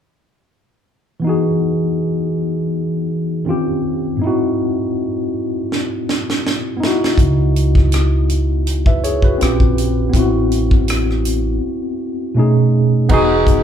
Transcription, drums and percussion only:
5.72 snare
6.09 snare
6.30 snare
6.47 snare
6.83 snare
7.04 snare
7.18 kick, closed hi-hat
7.56 closed hi-hat
7.75 kick, cross-stick
7.92 cross-stick, closed hi-hat
8.29 closed hi-hat
8.67 closed hi-hat
8.86 kick
9.04 closed hi-hat
9.22 kick
9.41 cross-stick, closed hi-hat
9.60 kick
9.78 closed hi-hat
10.13 kick, closed hi-hat
10.52 closed hi-hat
10.71 kick
10.88 cross-stick, closed hi-hat
11.11 cross-stick
11.25 closed hi-hat
13.09 kick, crash
13.47 kick, closed hi-hat

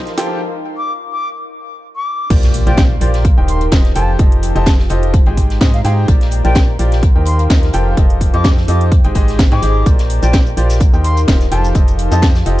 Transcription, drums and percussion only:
0.07 snare, closed hi-hat
0.17 snare, closed hi-hat, open hi-hat
2.30 kick, closed hi-hat, crash
2.43 snare, closed hi-hat
2.54 closed hi-hat, open hi-hat
2.67 closed hi-hat
2.77 kick, snare, closed hi-hat
3.01 closed hi-hat, open hi-hat
3.14 snare, closed hi-hat
3.25 kick, closed hi-hat
3.48 closed hi-hat, open hi-hat
3.61 closed hi-hat
3.72 kick, snare, closed hi-hat
3.85 snare, closed hi-hat
3.95 closed hi-hat, open hi-hat
4.19 kick, closed hi-hat
4.32 closed hi-hat
4.43 closed hi-hat, open hi-hat
4.56 closed hi-hat
4.66 kick, snare, closed hi-hat
4.79 snare
4.90 closed hi-hat, open hi-hat
5.03 closed hi-hat
5.14 kick, closed hi-hat
5.26 closed hi-hat
5.37 kick, closed hi-hat, open hi-hat
5.50 snare, closed hi-hat
5.61 kick, snare, closed hi-hat
5.74 snare, closed hi-hat
5.84 snare, closed hi-hat, open hi-hat
6.08 kick, closed hi-hat
6.21 snare, closed hi-hat
6.31 closed hi-hat, open hi-hat
6.45 closed hi-hat
6.55 kick, snare, closed hi-hat
6.79 closed hi-hat, open hi-hat
6.92 snare, closed hi-hat
7.03 kick, closed hi-hat
7.25 closed hi-hat, open hi-hat
7.39 closed hi-hat
7.50 kick, snare, closed hi-hat
7.63 snare, closed hi-hat
7.73 closed hi-hat, open hi-hat
7.97 kick, closed hi-hat
8.10 closed hi-hat
8.21 kick, closed hi-hat, open hi-hat
8.34 closed hi-hat
8.44 kick, snare, closed hi-hat
8.57 snare
8.68 closed hi-hat, open hi-hat
8.81 closed hi-hat
8.92 kick, closed hi-hat
9.04 closed hi-hat
9.15 kick, closed hi-hat, open hi-hat
9.28 snare, open hi-hat
9.39 kick, snare, closed hi-hat
9.52 snare, closed hi-hat
9.62 snare, closed hi-hat, open hi-hat
9.86 kick, closed hi-hat, cabasa
9.98 snare, closed hi-hat, cabasa
10.10 closed hi-hat, open hi-hat
10.23 closed hi-hat, cabasa
10.33 kick, snare, closed hi-hat, cabasa
10.46 cabasa
10.57 closed hi-hat, open hi-hat
10.70 snare, closed hi-hat, cabasa
10.80 kick, closed hi-hat, cabasa
10.94 cabasa
11.04 closed hi-hat, open hi-hat
11.17 closed hi-hat, cabasa
11.28 kick, snare, closed hi-hat, cabasa
11.41 snare, closed hi-hat, cabasa
11.51 closed hi-hat, open hi-hat
11.64 cabasa
11.75 kick, closed hi-hat, cabasa
11.88 closed hi-hat, cabasa
11.99 closed hi-hat, open hi-hat
12.12 closed hi-hat, cabasa
12.22 kick, snare, closed hi-hat, cabasa
12.35 snare, cabasa
12.46 closed hi-hat, open hi-hat

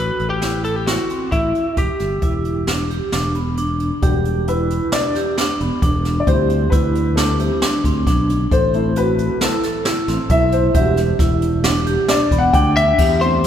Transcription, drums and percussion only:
0.19 closed hi-hat
0.42 snare, closed hi-hat
0.64 closed hi-hat
0.87 snare, closed hi-hat
1.09 closed hi-hat
1.32 kick, closed hi-hat
1.55 closed hi-hat
1.77 kick, closed hi-hat
1.99 snare, closed hi-hat
2.22 kick, closed hi-hat
2.44 closed hi-hat
2.67 snare, closed hi-hat
2.90 closed hi-hat
3.12 snare, closed hi-hat
3.35 closed hi-hat
3.57 closed hi-hat
3.80 closed hi-hat
4.02 kick, closed hi-hat
4.25 closed hi-hat
4.47 closed hi-hat
4.70 closed hi-hat
4.92 snare, closed hi-hat
5.15 snare, closed hi-hat
5.38 snare, closed hi-hat
5.60 closed hi-hat
5.82 kick, closed hi-hat
6.05 snare, closed hi-hat
6.27 kick, closed hi-hat
6.49 closed hi-hat
6.72 kick, closed hi-hat
6.95 closed hi-hat
7.17 snare, closed hi-hat
7.39 closed hi-hat
7.62 snare, closed hi-hat
7.84 kick, closed hi-hat
8.07 kick, snare, closed hi-hat
8.29 closed hi-hat
8.52 kick, closed hi-hat
8.73 closed hi-hat
8.96 closed hi-hat
9.18 closed hi-hat
9.41 snare, closed hi-hat
9.63 snare, closed hi-hat
9.85 snare, closed hi-hat
10.08 snare, closed hi-hat
10.29 kick, closed hi-hat
10.52 closed hi-hat
10.74 kick, closed hi-hat
10.97 snare, closed hi-hat
11.19 kick, snare, closed hi-hat
11.42 closed hi-hat
11.64 snare, closed hi-hat
11.86 closed hi-hat
12.08 snare, closed hi-hat
12.31 kick, closed hi-hat
12.54 kick, closed hi-hat
12.77 closed hi-hat
12.98 kick, crash
13.21 closed hi-hat

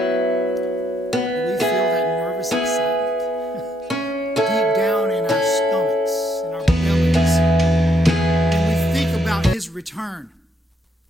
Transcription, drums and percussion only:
6.68 kick, ride
7.14 ride
7.59 ride
8.05 snare, ride
8.52 ride
8.98 ride
9.44 kick, ride

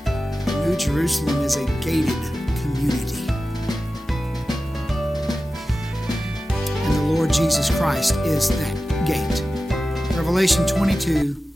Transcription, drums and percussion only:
0.06 kick, snare
0.31 snare
0.39 snare
0.47 snare, hi-hat pedal
0.71 snare
0.79 snare
0.87 kick, snare
1.12 snare
1.27 snare, hi-hat pedal
1.52 snare
1.67 kick, snare
1.92 snare
2.00 snare
2.08 snare, hi-hat pedal
2.33 snare
2.48 kick, snare
2.73 snare
2.89 snare, hi-hat pedal
3.13 snare
3.29 kick, snare
3.54 snare
3.61 snare
3.69 snare, hi-hat pedal
3.94 snare
4.09 kick, snare
4.33 snare
4.49 snare, hi-hat pedal
4.74 snare
4.89 kick, snare
5.14 snare
5.21 snare
5.29 snare, hi-hat pedal
5.53 snare
5.69 kick, snare
5.81 snare
5.93 snare
6.01 snare
6.09 snare, hi-hat pedal
6.34 snare
6.50 kick, snare, crash
6.75 snare
6.82 snare
6.90 kick, snare, hi-hat pedal
7.14 snare
7.30 kick, snare
7.55 snare
7.62 snare
7.70 kick, snare, hi-hat pedal
7.94 snare
8.10 kick, snare
8.35 snare
8.42 snare
8.50 kick, snare, hi-hat pedal
8.74 snare
8.90 kick, snare
9.14 snare
9.22 snare
9.30 kick, snare, hi-hat pedal
9.55 snare
9.70 kick, snare
9.95 snare
10.03 snare
10.10 kick, snare, hi-hat pedal
10.35 snare
10.50 kick, snare
10.75 snare
10.83 snare
10.91 kick, snare, hi-hat pedal
11.15 snare

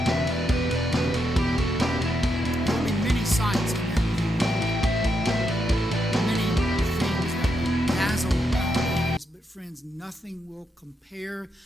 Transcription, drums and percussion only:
0.06 snare, ride
0.27 ride
0.49 kick, ride
0.71 ride
0.92 snare, ride
1.14 ride
1.36 kick, ride
1.58 kick, ride
1.80 snare, ride
2.02 ride
2.23 kick, ride
2.45 ride
2.66 snare, ride
2.88 ride
3.01 snare
3.10 kick, ride
3.32 kick, ride
3.53 snare, ride
3.75 ride
3.96 kick, ride
4.18 ride
4.40 snare, ride
4.62 ride
4.83 kick, ride
5.04 kick, ride
5.25 snare, ride
5.48 ride
5.69 kick, ride
5.91 ride
6.13 snare, ride
6.35 ride
6.48 snare
6.57 kick, ride
6.79 kick, ride
7.00 snare, ride
7.22 ride
7.44 kick, ride
7.66 ride
7.88 snare, ride
8.09 ride
8.31 kick, ride
8.52 kick, ride
8.74 snare, ride
8.96 ride

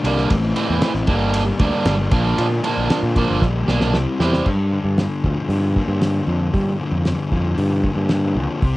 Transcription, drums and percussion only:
0.05 ride
0.18 snare
0.30 kick, ride
0.56 ride
0.82 snare, ride
0.95 snare
1.07 kick, ride
1.34 ride
1.59 kick, ride
1.85 snare, ride
2.11 kick, ride
2.38 ride
2.64 ride
2.90 snare, ride
3.16 kick, ride
3.42 kick, snare
3.68 snare
3.81 snare
3.94 snare
4.20 snare
4.33 snare
4.46 kick, crash
4.98 snare, open hi-hat
5.24 kick
5.50 open hi-hat
5.76 kick
6.02 snare, open hi-hat
6.54 kick, open hi-hat
7.05 snare, open hi-hat
7.32 kick
7.58 open hi-hat
7.84 kick
8.09 snare, open hi-hat
8.62 kick, open hi-hat

